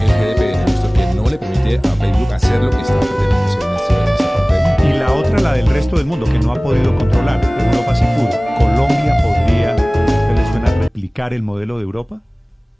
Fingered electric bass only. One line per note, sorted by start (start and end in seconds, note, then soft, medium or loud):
0.08 0.20 G#1 loud
0.54 0.64 F1 medium
0.67 0.96 G#1 medium
0.96 1.19 A#1 medium
1.55 1.78 C2 medium
1.85 2.14 G#1 medium
2.14 2.37 A#1 medium
2.43 2.66 G1 loud
2.88 2.99 G1 medium
3.18 3.28 G1 medium
3.31 3.54 G2 medium
3.90 4.13 A1 medium
4.36 4.46 G1 medium
4.49 4.65 E1 medium
4.65 4.75 F#1 medium
4.79 4.91 F1 medium
5.24 5.34 F1 medium
5.37 5.67 A1 medium
5.67 5.89 B1 medium
6.26 6.48 C2 medium
6.71 6.81 A1 medium
6.85 6.97 F1 loud
7.00 7.11 G1 medium
7.13 7.36 A#1 loud
7.59 7.70 A#1 medium
7.89 7.99 A#1 medium
8.02 8.24 A#2 medium
8.60 8.83 C2 medium
9.06 9.16 A#1 medium
9.19 9.32 F1 medium
9.35 9.46 E1 medium
9.49 9.61 F#1 loud
9.95 10.05 E1 medium
10.08 10.37 G#1 medium
10.37 10.60 A1 medium
10.67 10.88 F1 loud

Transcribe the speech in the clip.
El GDPR, Néstor, que no le permite a Facebook hacer lo que está pretendiendo hacer en, esto, en esta parte del mundo. Y la otra, la del resto del mundo, que no ha podido controlar. Europa sí pudo. ¿Colombia podría, a usted le suena, replicar el modelo de Europa?